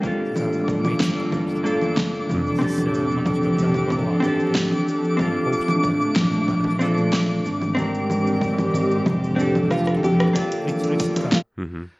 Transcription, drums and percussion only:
0.03 kick loud
0.03 cabasa soft
0.36 low conga medium
0.36 cabasa medium
0.53 cabasa soft
0.68 kick loud
0.68 cabasa soft
0.85 low conga medium
0.85 cabasa soft
1.00 snare medium
1.00 cabasa medium
1.17 cabasa soft
1.32 kick loud
1.32 low conga medium
1.32 cabasa soft
1.66 cabasa medium
1.81 low conga medium
1.81 cabasa soft
1.97 kick loud
1.97 snare medium
1.97 cabasa soft
2.15 cabasa soft
2.30 low conga medium
2.30 cabasa medium
2.47 cabasa soft
2.61 kick loud
2.61 cabasa soft
2.78 low conga medium
2.94 cabasa medium
3.11 cabasa soft
3.26 kick loud
3.26 low conga medium
3.26 cabasa soft
3.43 cabasa soft
3.59 cabasa medium
3.74 low conga medium
3.74 cabasa soft
3.90 kick loud
3.90 cabasa soft
4.23 low conga medium
4.23 cabasa medium
4.40 cabasa soft
4.55 kick loud
4.55 snare medium
4.55 cabasa soft
4.71 low conga medium
4.71 cabasa soft
4.88 cabasa medium
5.05 cabasa soft
5.19 kick loud
5.19 low conga medium
5.19 cabasa soft
5.53 cabasa medium
5.68 low conga medium
5.68 cabasa soft
5.84 kick loud
5.84 cabasa soft
6.01 cabasa soft
6.16 snare medium
6.16 low conga medium
6.16 cabasa medium
6.33 cabasa soft
6.48 kick loud
6.48 cabasa soft
6.64 low conga medium
6.81 cabasa medium
6.98 cabasa soft
7.12 kick medium
7.12 snare medium
7.12 low conga medium
7.12 cabasa soft
7.30 cabasa soft
7.46 cabasa medium
7.62 low conga medium
7.62 cabasa soft
7.77 kick medium
7.77 cabasa soft
7.95 cabasa soft
8.10 low conga medium
8.10 cabasa medium
8.27 cabasa soft
8.41 kick loud
8.41 cabasa soft
8.58 low conga medium
8.58 cabasa soft
8.75 cabasa medium
8.91 cabasa soft
9.06 kick medium
9.06 low conga medium
9.06 cabasa soft
9.24 cabasa soft
9.40 cabasa medium
9.55 low conga medium
9.55 cabasa soft
9.71 kick medium
9.71 cross-stick medium
9.71 cabasa soft
9.87 cross-stick medium
9.87 cabasa soft
10.03 low conga medium
10.03 cabasa medium
10.20 cross-stick medium
10.20 cabasa soft
10.35 kick loud
10.35 closed hi-hat medium
10.35 cabasa soft
10.52 closed hi-hat soft
10.68 low conga medium
10.68 cabasa medium
10.84 closed hi-hat soft
10.84 cabasa soft
11.00 kick loud
11.00 closed hi-hat medium
11.00 cabasa soft
11.16 closed hi-hat soft
11.16 low conga medium
11.16 cabasa soft
11.32 snare medium
11.32 cabasa medium

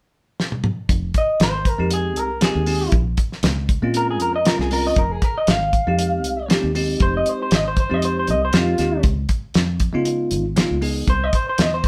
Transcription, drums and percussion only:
0.40 snare medium
0.52 high tom medium
0.64 mid tom medium
0.89 kick medium
0.89 closed hi-hat medium
1.14 kick medium
1.14 closed hi-hat medium
1.40 snare loud
1.40 closed hi-hat medium
1.65 kick medium
1.65 closed hi-hat medium
1.91 closed hi-hat medium
2.16 closed hi-hat medium
2.41 snare loud
2.41 closed hi-hat medium
2.66 open hi-hat medium
2.92 kick medium
2.92 closed hi-hat medium
3.17 kick medium
3.17 closed hi-hat medium
3.32 snare soft
3.43 snare loud
3.43 closed hi-hat medium
3.69 kick medium
3.69 closed hi-hat medium
3.94 closed hi-hat medium
4.20 closed hi-hat medium
4.45 snare loud
4.45 closed hi-hat medium
4.60 snare soft
4.71 open hi-hat medium
4.96 kick medium
4.96 closed hi-hat medium
5.22 kick medium
5.22 closed hi-hat medium
5.47 snare loud
5.47 closed hi-hat medium
5.73 kick medium
5.73 closed hi-hat medium
5.99 closed hi-hat medium
6.24 closed hi-hat medium
6.50 snare loud
6.50 closed hi-hat medium
6.75 open hi-hat medium
7.00 kick medium
7.00 closed hi-hat medium
7.26 closed hi-hat medium
7.51 snare loud
7.51 closed hi-hat medium
7.77 kick medium
7.77 closed hi-hat medium
8.02 closed hi-hat medium
8.27 closed hi-hat soft
8.53 snare loud
8.53 closed hi-hat medium
8.78 snare soft
8.78 closed hi-hat medium
9.03 kick medium
9.03 closed hi-hat medium
9.29 kick medium
9.29 closed hi-hat medium
9.54 snare loud
9.54 closed hi-hat medium
9.80 kick medium
9.80 closed hi-hat medium
10.05 closed hi-hat medium
10.31 closed hi-hat medium
10.57 snare loud
10.57 closed hi-hat medium
10.82 open hi-hat medium
11.08 kick medium
11.08 closed hi-hat medium
11.33 kick medium
11.33 closed hi-hat medium
11.58 snare loud
11.58 closed hi-hat medium
11.84 kick medium
11.84 closed hi-hat medium

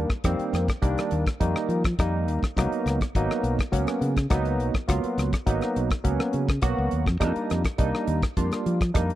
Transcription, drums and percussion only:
0.10 kick medium
0.10 cross-stick medium
0.24 kick medium
0.24 cross-stick medium
0.24 closed hi-hat medium
0.39 closed hi-hat soft
0.54 cross-stick medium
0.54 closed hi-hat medium
0.68 kick medium
0.68 cross-stick medium
0.68 closed hi-hat soft
0.82 kick medium
0.82 closed hi-hat medium
0.98 cross-stick medium
0.98 closed hi-hat soft
1.11 closed hi-hat medium
1.26 kick medium
1.26 cross-stick medium
1.26 closed hi-hat soft
1.41 kick medium
1.41 closed hi-hat medium
1.56 cross-stick medium
1.70 closed hi-hat soft
1.84 kick medium
1.84 cross-stick medium
1.84 closed hi-hat soft
1.99 kick loud
1.99 cross-stick medium
1.99 closed hi-hat medium
2.28 closed hi-hat medium
2.43 kick medium
2.43 cross-stick medium
2.57 kick medium
2.57 cross-stick medium
2.57 closed hi-hat medium
2.72 closed hi-hat soft
2.87 cross-stick medium
2.87 closed hi-hat medium
3.01 kick medium
3.01 cross-stick medium
3.01 closed hi-hat soft
3.15 kick medium
3.15 closed hi-hat medium
3.31 cross-stick medium
3.44 closed hi-hat medium
3.59 kick medium
3.59 cross-stick medium
3.59 closed hi-hat soft
3.73 kick medium
3.73 closed hi-hat medium
3.87 cross-stick medium
3.87 closed hi-hat soft
4.02 closed hi-hat medium
4.16 kick medium
4.16 cross-stick medium
4.16 closed hi-hat soft
4.30 kick loud
4.30 cross-stick medium
4.30 closed hi-hat medium
4.45 closed hi-hat soft
4.60 closed hi-hat medium
4.74 kick medium
4.74 cross-stick medium
4.89 kick medium
4.89 cross-stick medium
4.89 closed hi-hat medium
5.04 closed hi-hat soft
5.18 cross-stick medium
5.18 closed hi-hat medium
5.33 kick medium
5.33 cross-stick medium
5.33 closed hi-hat soft
5.47 kick medium
5.47 closed hi-hat medium
5.61 cross-stick medium
5.61 closed hi-hat soft
5.76 closed hi-hat medium
5.90 kick medium
5.90 cross-stick medium
5.90 closed hi-hat soft
6.05 kick medium
6.05 closed hi-hat medium
6.20 cross-stick medium
6.33 closed hi-hat soft
6.49 kick medium
6.49 cross-stick medium
6.49 closed hi-hat soft
6.62 kick loud
6.62 cross-stick medium
6.62 closed hi-hat medium
6.91 closed hi-hat medium
7.06 kick medium
7.06 cross-stick medium
7.21 kick medium
7.21 cross-stick medium
7.21 closed hi-hat medium
7.36 closed hi-hat soft
7.50 cross-stick medium
7.50 closed hi-hat medium
7.64 kick medium
7.64 cross-stick medium
7.64 closed hi-hat soft
7.78 kick loud
7.78 closed hi-hat medium
7.95 cross-stick medium
8.07 closed hi-hat medium
8.22 kick medium
8.22 cross-stick medium
8.22 closed hi-hat soft
8.37 kick medium
8.37 closed hi-hat medium
8.52 cross-stick medium
8.52 closed hi-hat soft
8.66 closed hi-hat medium
8.81 kick medium
8.81 cross-stick medium
8.81 closed hi-hat soft
8.95 kick loud
8.95 cross-stick medium
8.95 closed hi-hat medium
9.10 closed hi-hat soft

